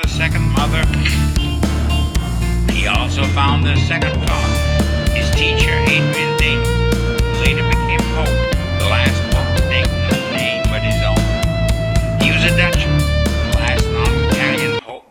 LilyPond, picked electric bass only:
\new Staff \with { instrumentName = "Picked electric bass" } { \clef bass \time 4/4 \key d \minor \tempo 4 = 113 d,,8 a,,4 d,,4 d,,4. | bes,,4. f,,2 r8 | d,,4. d,,8 d,,8 d,,8 r4 | bes,,4. bes,,8 bes,,8 bes,,4. |
f,,4. f,,8 f,,8 f,,8 r4 | a,,4. a,,8 a,,8 a,,4. | d,,4. d,,8 d,,8 d,,8 r4 | }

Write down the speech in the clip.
a second mother, he also found a second father, his teacher Adrian Dedel, who later became Pope, the last Pope to take no name but his own. He was a Dutchman, the last non-Italian Pope